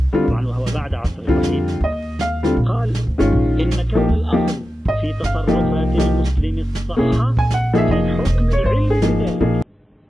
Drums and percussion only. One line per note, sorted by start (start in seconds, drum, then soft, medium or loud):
0.28 brush sweep soft
0.28 kick soft
0.66 snare medium
0.66 hi-hat pedal medium
1.04 brush sweep soft
1.04 kick soft
1.04 snare soft
1.29 kick medium
1.43 snare medium
1.43 hi-hat pedal medium
1.68 snare soft
1.81 brush sweep soft
1.81 kick soft
2.19 snare soft
2.19 hi-hat pedal medium
2.44 snare soft
2.57 brush sweep soft
2.57 kick soft
2.94 snare medium
2.94 hi-hat pedal soft
3.19 snare soft
3.33 brush sweep soft
3.33 kick soft
3.71 snare medium
3.71 hi-hat pedal medium
4.09 brush sweep soft
4.09 kick soft
4.47 snare medium
4.47 hi-hat pedal medium
4.85 brush sweep soft
4.85 kick soft
5.24 snare medium
5.24 hi-hat pedal medium
5.48 snare soft
5.61 brush sweep soft
5.61 kick soft
5.99 snare medium
5.99 hi-hat pedal medium
6.24 snare soft
6.37 brush sweep soft
6.37 kick soft
6.75 snare medium
6.75 hi-hat pedal medium
7.12 brush sweep soft
7.12 kick soft
7.12 snare soft
7.37 kick soft
7.50 snare medium
7.50 hi-hat pedal medium
7.75 snare soft
7.88 brush sweep soft
7.88 kick soft
8.25 snare medium
8.25 hi-hat pedal soft
8.50 snare soft
8.64 brush sweep soft
8.64 kick soft
9.02 snare medium
9.02 hi-hat pedal medium
9.27 snare soft
9.41 brush sweep soft
9.41 kick soft